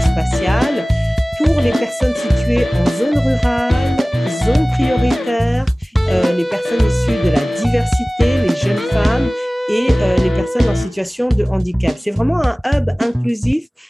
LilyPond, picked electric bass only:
\new Staff \with { instrumentName = "Picked electric bass" } { \clef bass \time 4/4 \key b \minor \tempo 4 = 107 b,,8. b,,16 r8 a,,8 r8 fis,,8 r4 | b,,8. b,,16 r8 a,,8 r8 fis,,8 r16 b,16 r16 ais,,16 | b,,8. b,,16 r8 a,,8 r8 fis,,8 r4 | b,,8. b,,16 r8 a,,8 r8 fis,,8 r16 b,16 r16 ais,,16 |
b,,8 r4 b,,8 b,,8 r16 b,,8 r8. | b,,8. b,,16 r8 a,,8 r8 fis,,8 r16 b,16 r16 ais,,16 | }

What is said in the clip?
spatial pour les personnes situées en zone rurale, zone prioritaire, euh, les personnes issues de la diversité, les jeunes femmes et euh, les personnes en situation de handicap. C'est vraiment un hub inclusif,